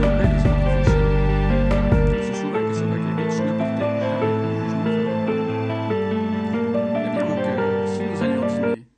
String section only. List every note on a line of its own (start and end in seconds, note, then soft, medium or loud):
0.00 2.51 G3 medium
0.00 2.51 D4 medium
0.00 2.51 G4 medium
0.00 2.51 A5 medium
2.55 5.87 A2 medium
2.55 5.87 E3 medium
2.55 5.87 C4 medium
2.55 8.74 A5 medium
5.91 8.74 G2 medium
5.91 8.74 A#2 medium
5.91 8.74 D3 medium